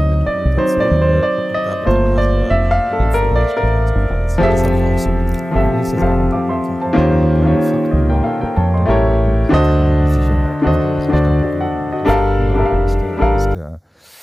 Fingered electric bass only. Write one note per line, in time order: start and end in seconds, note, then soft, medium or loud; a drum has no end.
0.00 0.22 D2 medium
0.27 muted fingered electric bass stroke soft
0.45 0.56 C2 medium
0.77 muted fingered electric bass stroke soft
0.91 1.18 D#2 medium
1.87 2.42 G1 medium
2.51 2.77 F1 medium
2.99 3.14 A1 medium
3.14 3.28 G1 medium
3.31 3.43 A#1 medium
3.63 3.90 A1 medium
3.96 4.07 G1 medium
4.10 4.37 E1 medium
4.41 4.96 F1 medium
5.05 5.33 E1 medium
5.55 5.67 G1 medium
5.88 muted fingered electric bass stroke soft
6.01 6.28 F1 medium
6.97 7.52 D#2 medium
7.93 8.20 C#2 medium
8.43 muted fingered electric bass stroke soft
8.57 8.84 F2 medium
8.88 9.43 A1 loud
9.53 10.17 D2 medium
10.17 10.44 C2 medium
10.66 10.78 D#2 medium
10.98 muted fingered electric bass stroke soft
11.13 11.40 D2 medium
12.08 12.63 G1 loud
12.72 12.99 F1 medium
13.22 13.36 A1 medium
13.36 13.55 G1 medium